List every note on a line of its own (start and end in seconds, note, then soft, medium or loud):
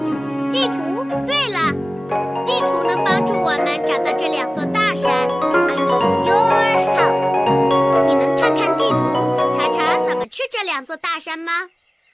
0.00 0.14 B2 soft
0.00 0.14 G#3 soft
0.00 0.12 D#4 medium
0.00 0.14 D#4 soft
0.00 0.61 F#4 soft
0.00 0.14 B4 soft
0.00 0.14 D#5 soft
0.11 0.52 C#2 medium
0.11 0.52 C#3 medium
0.11 1.12 C#3 soft
0.11 1.13 C#4 medium
0.29 1.15 A#3 soft
0.46 1.29 C#4 soft
0.62 0.95 F#4 soft
0.62 1.00 A#4 soft
0.62 1.00 F#5 soft
0.80 1.15 A#4 soft
0.96 1.15 F#4 soft
1.12 1.52 C#2 medium
1.12 1.52 C#3 soft
1.12 1.65 C#3 soft
1.12 1.50 C#5 soft
1.12 1.50 F5 soft
1.12 1.50 G#5 soft
1.30 1.95 C#4 soft
1.47 1.65 F4 soft
1.47 1.65 G#4 soft
1.61 2.01 F#1 medium
1.61 2.02 F#2 medium
1.61 3.12 F#2 medium
1.61 4.52 F#4 soft
1.61 4.52 A#4 medium
1.80 2.60 C#3 soft
1.96 2.44 C#4 soft
2.11 2.23 G#3 medium
2.11 3.58 F#4 soft
2.11 2.48 A#4 medium
2.11 2.48 C#5 medium
2.11 2.49 F#5 medium
2.11 2.34 G#5 medium
2.29 3.74 A#4 soft
2.35 2.42 A#3 medium
2.35 2.47 A#5 soft
2.45 2.76 C#4 soft
2.45 2.59 B5 medium
2.49 2.60 B3 medium
2.60 2.92 C#3 soft
2.60 2.84 C#4 medium
2.60 2.97 A#4 medium
2.60 2.97 C#5 medium
2.60 2.98 F#5 medium
2.60 2.83 C#6 medium
2.77 3.12 C#4 soft
2.85 2.90 A#3 medium
2.85 2.97 A#5 medium
2.93 3.12 C#3 soft
2.93 3.09 G#5 medium
2.99 3.04 G#3 medium
3.09 3.49 D#2 medium
3.09 4.59 D#3 medium
3.09 3.33 F#3 medium
3.09 3.33 F#5 medium
3.26 4.07 A#3 soft
3.34 3.45 F#3 medium
3.34 3.57 F#5 medium
3.42 3.91 D#4 soft
3.58 3.70 F3 medium
3.58 4.59 F#4 soft
3.58 3.95 A#4 medium
3.58 3.95 D#5 medium
3.58 3.81 F5 medium
3.58 3.96 F#5 medium
3.75 4.59 A#4 soft
3.84 3.96 D#3 medium
3.84 3.95 D#5 medium
3.92 4.24 D#4 soft
3.92 4.07 F5 medium
3.97 4.09 F3 medium
4.07 4.57 F#3 medium
4.07 4.40 A#3 soft
4.07 4.44 A#4 medium
4.07 4.44 D#5 medium
4.07 4.53 F#5 medium
4.07 4.45 F#5 medium
4.25 4.59 D#4 soft
4.41 4.59 A#3 soft
4.57 4.95 F1 medium
4.57 6.04 F2 medium
4.57 4.96 F2 medium
4.57 6.03 G#4 medium
4.57 7.43 C#5 medium
4.73 5.53 F3 soft
4.89 5.37 C#4 soft
5.05 5.31 B3 medium
5.05 5.41 G#4 medium
5.05 6.04 G#4 medium
5.05 5.41 C#5 medium
5.05 5.42 G#5 medium
5.05 5.28 B5 medium
5.22 6.66 C#5 medium
5.29 5.42 C#4 medium
5.29 5.41 C#6 medium
5.38 5.69 C#4 medium
5.38 5.53 D#6 medium
5.42 5.54 D#4 medium
5.54 5.86 F3 soft
5.54 5.65 F4 medium
5.54 5.90 G#4 medium
5.54 5.90 C#5 medium
5.54 5.90 G#5 medium
5.54 5.76 F6 medium
5.70 6.33 C#4 soft
5.78 5.84 C#4 medium
5.78 5.89 C#6 medium
5.87 6.05 F3 soft
5.87 6.01 B5 medium
5.92 5.97 B3 medium
6.01 6.41 F#1 medium
6.01 7.49 F#2 medium
6.01 6.41 F#2 medium
6.01 6.13 A#3 medium
6.01 8.73 F#4 medium
6.01 6.24 A#5 medium
6.18 6.98 C#3 medium
6.26 6.38 A#3 medium
6.26 6.49 A#5 medium
6.35 6.81 C#4 medium
6.50 6.61 G#3 medium
6.50 7.93 F#4 medium
6.50 6.86 A#4 medium
6.50 6.86 C#5 medium
6.50 6.86 F#5 medium
6.50 6.73 G#5 medium
6.67 8.93 C#5 medium
6.75 6.80 F#3 medium
6.75 6.86 F#5 medium
6.82 7.13 C#4 medium
6.87 6.93 G#3 medium
6.87 6.98 G#5 medium
6.98 7.29 C#3 medium
6.98 7.09 A#3 medium
6.98 7.34 A#4 medium
6.98 7.34 C#5 medium
6.98 7.34 F#5 medium
6.98 7.21 A#5 medium
7.15 7.61 C#4 soft
7.22 7.28 F#3 medium
7.22 7.34 F#5 medium
7.30 7.45 C#3 medium
7.30 7.45 G#5 medium
7.36 7.46 G#3 medium
7.46 7.85 C#2 medium
7.46 8.93 C#3 medium
7.46 7.85 C#3 medium
7.46 7.70 A#3 medium
7.46 8.73 A#4 medium
7.46 7.69 A#5 medium
7.63 8.42 C#4 medium
7.71 8.44 C#4 loud
7.71 8.39 C#6 medium
7.79 8.26 E4 medium
7.94 9.38 F#4 medium
7.94 8.31 A#4 medium
7.94 8.31 E5 medium
7.94 8.31 F#5 medium
8.11 8.93 A#4 medium
8.27 8.58 E4 medium
8.43 8.74 C#4 medium
8.43 8.66 D#4 medium
8.43 8.78 A#4 medium
8.43 8.78 E5 medium
8.43 8.79 F#5 medium
8.43 8.65 D#6 medium
8.59 8.93 E4 soft
8.67 8.72 E4 medium
8.67 8.78 E6 medium
8.75 8.93 C#4 soft
8.80 8.92 C#4 medium
8.80 8.90 C#6 medium
8.90 9.29 B1 medium
8.90 9.29 B2 medium
8.90 10.24 B2 medium
8.90 9.16 D#4 medium
8.90 10.24 F#4 medium
8.90 10.24 B4 medium
8.90 9.13 D#6 medium
9.08 9.86 F#3 soft
9.15 9.40 B3 medium
9.15 9.37 B5 medium
9.24 9.70 D#4 soft
9.39 9.65 C#4 medium
9.39 10.24 F#4 medium
9.39 9.75 B4 medium
9.39 9.75 D#5 medium
9.39 9.75 F#5 medium
9.39 9.61 C#6 medium
9.55 10.24 B4 medium
9.63 9.87 A#3 medium
9.63 9.85 A#5 medium
9.71 10.02 D#4 soft
9.87 10.18 F#3 soft
9.87 10.11 B3 medium
9.87 10.23 B4 medium
9.87 10.23 D#5 medium
9.87 10.23 F#5 medium
9.87 10.09 B5 medium
10.03 10.24 D#4 soft
10.19 10.24 F#3 soft